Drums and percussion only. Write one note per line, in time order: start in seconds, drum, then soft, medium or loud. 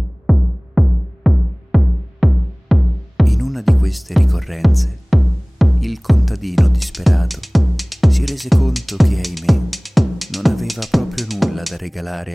0.29 kick loud
0.78 kick loud
1.26 kick loud
1.74 kick loud
2.23 kick loud
2.71 kick loud
3.19 kick loud
3.68 kick loud
4.16 kick loud
4.65 kick loud
5.13 kick loud
5.61 kick loud
6.10 kick loud
6.58 kick loud
6.58 closed hi-hat medium
6.82 closed hi-hat loud
6.95 closed hi-hat medium
7.07 kick loud
7.07 closed hi-hat medium
7.31 closed hi-hat medium
7.43 closed hi-hat medium
7.55 kick loud
7.55 closed hi-hat medium
7.79 closed hi-hat loud
7.92 closed hi-hat medium
8.03 kick loud
8.03 closed hi-hat medium
8.28 closed hi-hat medium
8.40 closed hi-hat medium
8.52 kick loud
8.52 closed hi-hat medium
8.76 closed hi-hat loud
8.89 closed hi-hat medium
9.00 kick loud
9.00 closed hi-hat medium
9.24 closed hi-hat medium
9.37 closed hi-hat medium
9.49 kick loud
9.49 closed hi-hat medium
9.73 closed hi-hat loud
9.85 closed hi-hat medium
9.97 kick loud
9.97 closed hi-hat medium
10.21 closed hi-hat medium
10.34 closed hi-hat medium
10.45 kick loud
10.45 closed hi-hat medium
10.70 closed hi-hat loud
10.82 closed hi-hat medium
10.94 kick loud
10.94 closed hi-hat medium
11.18 closed hi-hat medium
11.31 closed hi-hat medium
11.42 kick loud
11.42 closed hi-hat medium
11.66 closed hi-hat loud